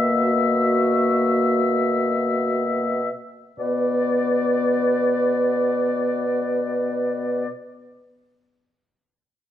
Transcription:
Already playing: bassoon B2, french horn A#3, oboe E5
0.21 clarinet F#4
3.58 bassoon B2, french horn B3, clarinet B4, oboe D5

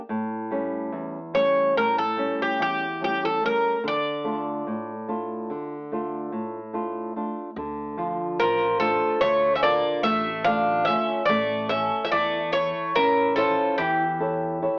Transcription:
0.09 nylon-string guitar A2
0.51 nylon-string guitar G3 A3 C#4
0.92 nylon-string guitar E2
1.34 nylon-string guitar G3 A3 C#4, bouzouki C#5
1.77 nylon-string guitar A2, bouzouki A#4
1.98 bouzouki A4
2.17 nylon-string guitar G3 A3 C#4
2.42 bouzouki G4
2.59 nylon-string guitar E2, bouzouki G4
3.01 nylon-string guitar G3 A3 C#4, bouzouki G4
3.25 bouzouki A4
3.43 nylon-string guitar G3 A3 C#4, bouzouki A#4
3.84 nylon-string guitar D3, bouzouki D5
4.24 nylon-string guitar A3 D4 F4
4.67 nylon-string guitar A2
5.08 nylon-string guitar A3 D4 F4
5.50 nylon-string guitar D3
5.92 nylon-string guitar A3 D4 F4
6.33 nylon-string guitar A2
6.74 nylon-string guitar A3 D4 F4
7.16 nylon-string guitar A3 D4 F4
7.56 upright bass D2, nylon-string guitar D3
7.97 nylon-string guitar F3 D4 F4
8.39 upright bass A1, bouzouki F3 A#4
8.80 bouzouki F3 A4, nylon-string guitar A3 D4 F4
9.21 upright bass D2, nylon-string guitar D3, bouzouki A3 C#5
9.55 bouzouki C#4 E5
9.63 bouzouki A#3 D5, nylon-string guitar D4 F4 A4
10.03 upright bass A1, nylon-string guitar A3, bouzouki A3 E5
10.44 nylon-string guitar D3 A3 F4, bouzouki D4 F5
10.85 nylon-string guitar A3 F4, bouzouki C#4 E5
11.26 upright bass A1, nylon-string guitar A3, bouzouki A3 D5
11.69 bouzouki C#4 E5, nylon-string guitar E4 A4 E5
12.04 bouzouki C#4 E5
12.12 upright bass E2, nylon-string guitar E3, bouzouki A3 D5
12.52 bouzouki A3 C#5, nylon-string guitar E4 C#5
12.95 upright bass A1, bouzouki E3 A#4, nylon-string guitar C#4
13.36 bouzouki F3 A4, nylon-string guitar E4 A4 C#5
13.78 upright bass E2, bouzouki E3 G4, nylon-string guitar E3
14.20 nylon-string guitar E4 A4 C#5
14.62 nylon-string guitar E4 A4 C#5

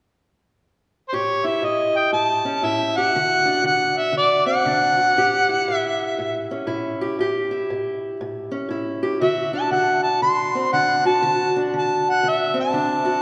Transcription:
1.09 steel-string acoustic guitar A2, harmonica C5
1.13 steel-string acoustic guitar G4, harmonica C#5
1.44 steel-string acoustic guitar E4, harmonica E5
1.62 steel-string acoustic guitar A2, harmonica D#5
1.97 harmonica G5
2.13 steel-string acoustic guitar A2, harmonica A5
2.45 steel-string acoustic guitar C#4
2.63 steel-string acoustic guitar A2 E4, harmonica E5
2.97 steel-string acoustic guitar G4, harmonica F#5
3.16 steel-string acoustic guitar D3 F#4
3.45 steel-string acoustic guitar D4
3.64 steel-string acoustic guitar D3, harmonica F#5
3.97 harmonica E5
4.12 steel-string acoustic guitar D3
4.17 harmonica D5
4.46 steel-string acoustic guitar C4, harmonica F#5
4.66 steel-string acoustic guitar D3 D4
4.97 steel-string acoustic guitar F#4
5.17 steel-string acoustic guitar A2 G4
5.49 steel-string acoustic guitar E4
5.68 steel-string acoustic guitar A2
5.76 harmonica E5
6.19 steel-string acoustic guitar A2
6.51 steel-string acoustic guitar C#4
6.67 steel-string acoustic guitar A2 E4
7.01 steel-string acoustic guitar G4
7.19 steel-string acoustic guitar A2 G4
7.51 steel-string acoustic guitar E4
7.70 steel-string acoustic guitar A2
8.21 steel-string acoustic guitar A2
8.51 steel-string acoustic guitar C#4
8.69 steel-string acoustic guitar A2 E4
9.03 steel-string acoustic guitar G4
9.21 steel-string acoustic guitar D3 F#4, harmonica E5
9.53 steel-string acoustic guitar D4, harmonica A5
9.71 steel-string acoustic guitar D3, harmonica F#5
10.03 harmonica A5
10.22 steel-string acoustic guitar D3, harmonica C6
10.55 steel-string acoustic guitar C4
10.73 steel-string acoustic guitar D3 D4, harmonica F#5
11.05 steel-string acoustic guitar F#4, harmonica A5
11.22 steel-string acoustic guitar D3 F#4
11.56 steel-string acoustic guitar D4
11.74 steel-string acoustic guitar D3
11.78 harmonica A5
12.10 harmonica F#5
12.23 steel-string acoustic guitar D3
12.29 harmonica E5
12.54 steel-string acoustic guitar C4
12.60 harmonica A5
12.73 steel-string acoustic guitar D3 D4
13.05 steel-string acoustic guitar F#4

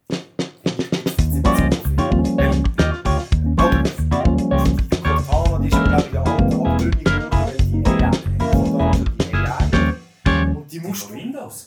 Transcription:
0.12 snare
0.39 snare
0.66 snare
0.79 snare
0.92 snare
1.06 snare
1.18 fingered electric bass D#2, kick, closed hi-hat, muted conga
1.31 tine electric piano A#3 C#4
1.44 tine electric piano F3 G3 A#3 C#4, clean electric guitar F4 G4 D#5, kick, closed hi-hat, muted conga, high conga
1.58 fingered electric bass C#2, kick, high conga
1.72 snare, closed hi-hat
1.85 fingered electric bass C#2, muted clean electric guitar stroke
1.97 tine electric piano A#3 D#4, clean electric guitar F4 G4 C#5, closed hi-hat, muted conga, high conga, low conga
2.11 fingered electric bass D#2, tine electric piano F3 G3 A#3 C4, muted clean electric guitar stroke, kick
2.19 tine electric piano C#4
2.24 muted clean electric guitar stroke, muted fingered electric bass stroke, closed hi-hat, muted conga
2.38 fingered electric bass C#2, clean electric guitar F4 G4 C#5
2.51 muted clean electric guitar stroke, snare, closed hi-hat, muted conga, high conga
2.64 muted clean electric guitar stroke, kick
2.78 fingered electric bass D#2, clean electric guitar F4 G4 D#5, snare, closed hi-hat, high conga
2.92 muted clean electric guitar stroke, snare
3.05 fingered electric bass D2, clean electric guitar F4 G4 C#5, kick, open hi-hat, low conga
3.19 muted clean electric guitar stroke, snare
3.32 fingered electric bass D#2, kick, closed hi-hat, muted conga
3.44 tine electric piano A#3 C#4
3.57 tine electric piano F3 G3 A#3 C#4, clean electric guitar F4 G4 C#5, kick, closed hi-hat, high conga
3.72 fingered electric bass C#2, kick, high conga
3.85 snare, closed hi-hat
3.98 fingered electric bass D#2, muted clean electric guitar stroke
4.11 tine electric piano A#3 C4, clean electric guitar F4 G4 D#5, closed hi-hat, high conga, low conga
4.24 fingered electric bass D#2, tine electric piano F3 F#3 A#3 C#4, muted clean electric guitar stroke, kick
4.32 tine electric piano G3
4.38 muted clean electric guitar stroke, muted fingered electric bass stroke, closed hi-hat
4.51 fingered electric bass C#2, clean electric guitar F4 G4 C#5
4.65 muted clean electric guitar stroke, kick, snare, closed hi-hat, high conga
4.78 muted clean electric guitar stroke, kick
4.91 muted clean electric guitar stroke, muted fingered electric bass stroke, snare, closed hi-hat, muted conga, high conga
5.05 fingered electric bass D#2, clean electric guitar F4 G4 C#5, snare
5.18 muted clean electric guitar stroke, open hi-hat, muted conga, low conga
5.32 fingered electric bass F1, muted clean electric guitar stroke, kick, snare
5.45 fingered electric bass F#1, kick, closed hi-hat
5.59 tine electric piano A#3 C#4
5.71 tine electric piano E3 G#3 A#3 C#4, clean electric guitar A#3 E4 A#4, kick, closed hi-hat, muted conga, high conga
5.86 fingered electric bass E1, kick, high conga
5.98 snare, closed hi-hat
6.13 fingered electric bass E1, muted clean electric guitar stroke
6.25 tine electric piano A#3 E4, clean electric guitar A#3 E4 G#4, snare, closed hi-hat, muted conga, high conga, low conga
6.38 fingered electric bass F#1, tine electric piano E3 G#3 A#3 C4, muted clean electric guitar stroke, kick
6.51 muted clean electric guitar stroke, muted fingered electric bass stroke, closed hi-hat, muted conga
6.65 fingered electric bass E1, clean electric guitar A#3 E4 G#4
6.78 muted clean electric guitar stroke, snare, closed hi-hat, muted conga, high conga
6.92 muted clean electric guitar stroke, kick
7.06 fingered electric bass F#1, clean electric guitar A#3 E4 A#4, snare, closed hi-hat, high conga
7.18 muted clean electric guitar stroke, snare
7.31 fingered electric bass F1, clean electric guitar A#3 E4 G#4, kick, open hi-hat, low conga
7.45 muted clean electric guitar stroke, snare
7.59 fingered electric bass F#1, kick, closed hi-hat, muted conga
7.72 tine electric piano A#3 D#4
7.85 tine electric piano E3 G#3 A#3 C4, clean electric guitar A#3 E4 G#4, kick, closed hi-hat, muted conga, high conga
7.99 fingered electric bass E1, kick, high conga
8.12 snare, closed hi-hat, muted conga
8.26 fingered electric bass F#1, muted clean electric guitar stroke
8.38 tine electric piano A#3 C#4, clean electric guitar A#3 E4 A#4, open hi-hat, muted conga, high conga, low conga
8.52 fingered electric bass F#1, tine electric piano E3 G#3 A#3 C#4, muted clean electric guitar stroke, kick
8.65 muted fingered electric bass stroke, muted clean electric guitar stroke, closed hi-hat, muted conga
8.79 fingered electric bass E1, clean electric guitar A#3 E4 G#4
8.93 muted clean electric guitar stroke, kick, snare, closed hi-hat, high conga
9.06 muted clean electric guitar stroke, kick
9.19 muted fingered electric bass stroke, muted clean electric guitar stroke, snare, closed hi-hat, muted conga, high conga
9.33 fingered electric bass F#1, clean electric guitar A#3 E4 G#4, snare
9.46 muted clean electric guitar stroke, open hi-hat, muted conga, low conga
9.60 fingered electric bass D2, muted clean electric guitar stroke, kick, snare
9.73 fingered electric bass D#2, tine electric piano F3 G3 A#3 C#4, clean electric guitar F4 G4 C#5, kick, snare, high conga
10.26 fingered electric bass D#2, tine electric piano F3 G3 A#3 C#4, clean electric guitar F4 G4 C#5, kick, crash, high conga

